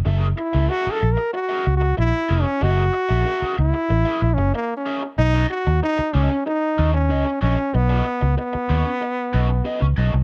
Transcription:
<<
  \new Staff \with { instrumentName = "Overdriven electric guitar" } { \time 4/4 \key b \major \tempo 4 = 94 <cis' gis' ais' e''>16 r8 <cis' gis' ais' e''>16 <cis' gis' ais' e''>8 r8. <cis' gis' ais' e''>16 r4 <cis' gis' ais' e''>16 r16 | <cis' gis' ais' e''>16 r8 <cis' gis' ais' e''>16 <cis' gis' ais' e''>8 r8. <cis' gis' ais' e''>16 r4 <cis' gis' ais' e''>16 r16 | r16 <cis' fis' a' dis''>16 r4 <cis' fis' a' dis''>16 r8. <cis' fis' a' dis''>16 r16 <cis' fis' a' dis''>16 r16 <cis' fis' a' dis''>16 r16 | r16 <cis' fis' a' dis''>16 r4 <cis' fis' a' dis''>16 r8. <cis' fis' a' dis''>16 r16 <cis' fis' a' dis''>16 r16 <cis' fis' a' dis''>16 r16 | }
  \new Staff \with { instrumentName = "Trombone" } { \time 4/4 \key b \major r8 e'8 \tuplet 3/2 { fis'8 a'8 ais'8 fis'4 fis'8 e'4 cis'8 } | fis'4. e'8~ \tuplet 3/2 { e'4 cis'8 ais8 cis'8. r16 } | dis'8 fis'8 dis'8 cis'8 dis'8. cis'8. cis'8 | b4 b2~ b8 r8 | }
  \new Staff \with { instrumentName = "Fingered electric bass" } { \clef bass \time 4/4 \key b \major fis,,8 r16 cis,16 r8 ais,,16 r8. cis,8 ais,,16 r16 eis,,16 r16 | fis,,8 r16 ais,,16 r8 cis,16 r16 a,,16 r16 ais,,16 fis,,16 r4 | b,,8 r16 dis,16 r8 cis,16 r8. dis,8 cis,16 r16 ais,,16 r16 | b,,8 r16 cis,16 r8 dis,16 r8. b,,8 r16 cis,16 b,,16 bis,,16 | }
>>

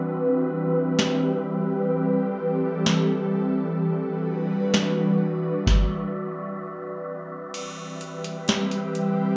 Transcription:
<<
  \new Staff \with { instrumentName = "Synth texture" } { \time 4/4 \key c \lydian \tempo 4 = 128 << { e''1~ | e''1 | <d'' e''>1~ | <d'' e''>1 |
<b' e''>1 | } \\ { <c' b'>1~ | <c' b'>1 | <g fis'>1 | <c' b'>1 |
c'1 | } >> }
  \new Staff \with { instrumentName = "Ambient pad" } { \time 4/4 \key c \lydian << { b'1 | a'1 | <d' b'>1 | r1 |
<c' b'>1 | } \\ { <e g c' g'>1~ | <e g c' g'>1 | <e g fis'>1 | r1 |
<e g g'>1 | } >> }
  \new DrumStaff \with { instrumentName = "Drums" } \drummode { \time 4/4 r4 r4 sn4 r4 | r4 r4 sn4 r4 | r4 r4 sn4 r4 | <bd sn>4 r4 r4 r4 |
<cymc hh>4 hh8 hh8 <hh sn>8 hh8 hh4 | }
>>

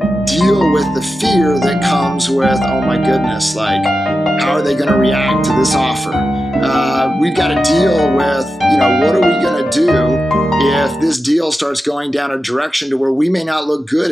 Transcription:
<<
  \new Staff \with { instrumentName = "Grand piano" } { \time 3/4 \key c \dorian \tempo 4 = 145 ees''4 c'''8 bes''8 a''4 | g''4 f''8 g''8 a''4 | g''8 f''8 ees''8 g''8 a''4 | g''8 f''8 ees''8 f''8 c''8 d''8 |
\key g \minor ees''4 c'''8 a''8 g''4 | fis''4 e''8 fis''8 g''4 | fis''8 ees''8 d''8 fis''8 a''4 | g''8 f''8 ees''8 f''8 c''8 d''8 |
ees''4 c'''8 bes''8 a''4 | }
  \new Staff \with { instrumentName = "Grand piano" } { \clef bass \time 3/4 \key c \dorian c,4 <ees g c'>2 | b,,4 <f g d'>2 | c,4 <ees g ees'>2 | g,4 <ees g ees'>2 |
\key g \minor c,4 <ees a ees'>2 | cis,4 <cis ais e'>2 | d,4 <fis a d'>2 | g,4 <g bes d'>2 |
ees,4 <g bes g'>2 | }
>>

